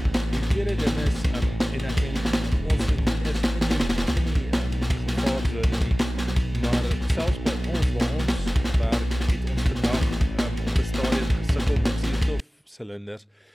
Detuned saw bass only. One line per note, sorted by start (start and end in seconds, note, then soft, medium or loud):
0.00 1.23 A1 medium
1.24 1.41 A1 loud
1.42 2.51 A1 medium
2.52 2.69 E1 loud
2.70 2.87 A1 loud
2.88 3.79 A1 medium
3.80 4.06 E1 medium
4.08 4.16 C#2 loud
4.17 5.62 B1 loud
5.64 5.80 B1 medium
5.81 7.08 B1 loud
7.10 7.26 B1 loud
7.28 8.36 B1 loud
8.38 8.54 F#1 loud
8.56 8.72 B1 loud
8.74 9.65 B1 medium
9.66 9.82 B1 medium
9.84 10.00 A1 medium
10.01 11.47 A1 loud
11.49 11.65 A1 loud
11.67 12.40 A1 loud